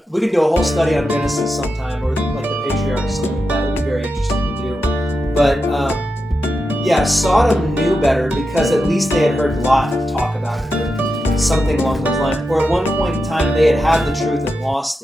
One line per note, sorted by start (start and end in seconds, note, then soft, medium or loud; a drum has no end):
0.56 0.94 D2 loud
0.56 1.36 D3 medium
0.56 1.36 A3 medium
0.56 1.08 D4 medium
0.56 1.37 D4 medium
0.56 1.36 F4 medium
0.56 high bongo medium
0.56 high conga soft
0.56 maracas medium
0.83 high conga soft
0.83 maracas soft
0.96 1.22 A1 medium
1.10 1.62 F4 medium
1.10 high bongo medium
1.10 high conga medium
1.10 maracas medium
1.23 1.61 D2 medium
1.37 1.62 A3 medium
1.37 1.62 D4 medium
1.37 1.62 F4 medium
1.37 high conga soft
1.37 maracas soft
1.63 2.01 A1 medium
1.63 2.15 A4 medium
1.63 muted nylon-string guitar stroke medium
1.63 high bongo medium
1.63 high conga soft
1.63 maracas medium
1.90 high conga soft
1.90 maracas soft
2.03 2.28 D2 medium
2.16 2.69 D3 soft
2.16 2.69 A3 soft
2.16 2.69 D4 soft
2.16 2.43 F4 medium
2.16 2.70 F4 medium
2.16 high bongo medium
2.16 low bongo medium
2.16 high conga medium
2.16 maracas medium
2.30 2.55 A1 medium
2.43 2.95 D5 medium
2.43 maracas soft
2.69 3.08 G1 loud
2.69 3.49 D3 medium
2.69 3.49 G3 medium
2.69 3.49 A#3 medium
2.69 3.50 D4 medium
2.69 3.48 G4 medium
2.69 high bongo medium
2.69 high conga soft
2.69 maracas medium
2.96 3.49 A#4 medium
2.96 high bongo soft
2.96 high conga soft
2.96 maracas soft
3.10 3.35 D2 medium
3.23 high bongo medium
3.23 high conga medium
3.23 maracas medium
3.37 3.75 G1 medium
3.49 3.76 G3 soft
3.49 3.76 A#3 medium
3.49 4.02 D4 medium
3.49 3.76 D4 medium
3.49 3.75 G4 medium
3.49 high bongo soft
3.49 high conga soft
3.49 maracas soft
3.76 4.14 D2 medium
3.76 muted nylon-string guitar stroke medium
3.76 high bongo medium
3.76 high conga soft
3.76 maracas medium
4.03 4.29 A#4 medium
4.03 high bongo soft
4.03 high conga soft
4.03 maracas soft
4.17 4.42 G1 medium
4.30 4.82 G3 soft
4.30 4.82 A#3 soft
4.30 4.83 D4 medium
4.30 4.83 G4 medium
4.30 4.82 D5 medium
4.30 high bongo medium
4.30 low bongo medium
4.30 high conga soft
4.30 maracas medium
4.43 4.69 C#2 medium
4.56 maracas soft
4.83 5.21 D2 loud
4.83 5.63 D3 medium
4.83 5.63 A3 medium
4.83 5.35 D4 medium
4.83 5.63 D4 medium
4.83 5.62 F4 medium
4.83 high bongo medium
4.83 high conga soft
4.83 maracas medium
5.09 high conga soft
5.09 maracas soft
5.24 5.49 A1 medium
5.36 5.89 F4 medium
5.36 high bongo medium
5.36 high conga medium
5.36 maracas medium
5.50 5.88 D2 medium
5.63 5.89 A3 medium
5.63 5.89 D4 medium
5.63 5.89 F4 medium
5.63 high conga soft
5.63 maracas soft
5.89 6.28 A1 medium
5.89 6.42 A4 medium
5.89 muted nylon-string guitar stroke medium
5.89 high bongo medium
5.89 high conga soft
5.89 maracas medium
6.16 high conga soft
6.16 maracas soft
6.30 6.56 D2 medium
6.43 6.96 D3 soft
6.43 6.96 A3 medium
6.43 6.97 D4 medium
6.43 6.69 F4 medium
6.43 6.97 F4 soft
6.43 high bongo medium
6.43 low bongo medium
6.43 high conga medium
6.43 maracas medium
6.57 6.83 A1 medium
6.70 7.22 D5 medium
6.70 high conga medium
6.70 maracas soft
6.96 7.35 G1 loud
6.96 7.76 D3 medium
6.96 7.76 G3 medium
6.96 7.76 A#3 medium
6.96 7.77 D4 medium
6.96 7.75 G4 medium
6.96 high bongo medium
6.96 high conga soft
6.96 maracas medium
7.23 7.75 A#4 medium
7.23 high bongo soft
7.23 high conga soft
7.23 maracas soft
7.37 7.63 D2 medium
7.50 high bongo medium
7.50 high conga medium
7.50 maracas medium
7.64 8.02 G1 medium
7.77 8.02 G3 soft
7.77 8.02 A#3 medium
7.77 8.29 D4 medium
7.77 8.03 D4 medium
7.77 8.03 G4 medium
7.77 high bongo soft
7.77 high conga soft
7.77 maracas soft
8.03 8.29 D2 medium
8.03 muted nylon-string guitar stroke medium
8.03 high bongo medium
8.03 high conga soft
8.03 maracas medium
8.30 8.55 A#1 medium
8.30 8.57 A#4 medium
8.30 high bongo soft
8.30 high conga medium
8.30 maracas soft
8.56 8.82 C2 medium
8.56 9.09 G3 soft
8.56 9.09 A#3 soft
8.56 9.10 D4 soft
8.56 9.10 G4 soft
8.56 9.09 D5 medium
8.56 high bongo medium
8.56 high conga medium
8.56 maracas medium
8.84 9.08 D2 medium
8.84 low bongo medium
8.84 low conga medium
8.84 maracas soft
9.10 9.49 D2 medium
9.10 9.90 D3 medium
9.10 9.90 A3 medium
9.10 9.63 D4 medium
9.10 9.91 D4 medium
9.10 9.90 F4 medium
9.10 high bongo medium
9.10 maracas medium
9.38 high conga soft
9.38 maracas soft
9.51 9.77 A1 medium
9.64 10.17 F4 medium
9.64 high bongo medium
9.64 high conga medium
9.64 maracas medium
9.78 10.16 D2 medium
9.91 10.17 A3 soft
9.91 10.17 D4 medium
9.91 10.17 F4 medium
9.91 high conga soft
9.91 maracas soft
10.18 10.56 A1 medium
10.18 10.70 A4 medium
10.18 muted nylon-string guitar stroke medium
10.18 high bongo medium
10.18 high conga soft
10.18 maracas medium
10.45 high conga soft
10.45 maracas soft
10.58 10.84 D2 medium
10.71 11.24 D3 soft
10.71 11.24 A3 soft
10.71 11.24 D4 medium
10.71 10.98 F4 medium
10.71 11.25 F4 medium
10.71 high bongo medium
10.71 low bongo medium
10.71 high conga medium
10.71 maracas medium
10.85 11.10 A1 medium
10.98 11.51 D5 medium
10.98 high conga medium
10.98 maracas soft
11.25 11.63 G1 medium
11.25 12.05 D3 medium
11.25 12.05 G3 medium
11.25 12.05 A#3 medium
11.25 12.05 D4 medium
11.25 12.04 G4 medium
11.25 high bongo medium
11.25 high conga soft
11.25 maracas medium
11.52 12.04 A#4 medium
11.52 high bongo soft
11.52 high conga soft
11.52 maracas soft
11.65 11.91 D2 medium
11.79 high bongo medium
11.79 high conga medium
11.79 maracas medium
11.92 12.30 G1 medium
12.05 12.31 G3 soft
12.05 12.31 A#3 medium
12.05 12.31 D4 medium
12.05 12.58 D4 medium
12.05 12.31 G4 medium
12.05 high bongo soft
12.05 high conga soft
12.05 maracas soft
12.32 12.71 D2 medium
12.32 muted nylon-string guitar stroke medium
12.32 high bongo medium
12.32 high conga soft
12.32 maracas medium
12.59 12.85 A#4 medium
12.59 high bongo soft
12.59 high conga soft
12.59 maracas soft
12.72 12.98 G1 medium
12.85 13.38 G3 soft
12.85 13.38 A#3 soft
12.85 13.39 D4 medium
12.85 13.39 G4 medium
12.85 13.38 D5 medium
12.85 high bongo medium
12.85 low bongo medium
12.85 high conga soft
12.85 maracas medium
12.99 13.25 A1 medium
13.13 high conga medium
13.13 maracas soft
13.39 13.78 D2 loud
13.39 14.19 D3 medium
13.39 14.19 A3 medium
13.39 13.92 D4 medium
13.39 14.20 D4 medium
13.39 14.19 F4 medium
13.39 high bongo medium
13.39 high conga soft
13.39 maracas medium
13.67 high conga soft
13.67 maracas soft
13.80 14.05 A1 medium
13.93 14.45 F4 medium
13.93 high bongo medium
13.93 high conga medium
13.93 maracas medium
14.07 14.45 D2 medium
14.20 14.46 A3 medium
14.20 14.46 D4 medium
14.20 14.46 F4 medium
14.20 high conga soft
14.20 maracas soft
14.47 14.74 A1 medium
14.47 14.74 A4 medium
14.47 muted nylon-string guitar stroke medium
14.47 high bongo medium
14.47 high conga soft
14.47 maracas medium